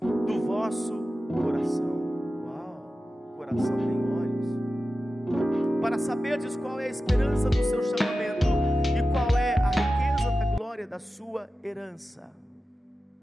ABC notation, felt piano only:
X:1
M:4/4
L:1/8
Q:"Swing 16ths" 1/4=68
K:G#dor
V:1 name="Felt piano"
[F,A,B,DG]3 [=E,^E,B,CDG]4- [=E,^E,B,CDG] | [A,,E,G,^B,=D=G]4 [E,A,C^DG]4 | [F,G,B,DG]3 [E,B,CDG]4- [E,B,CDG] |]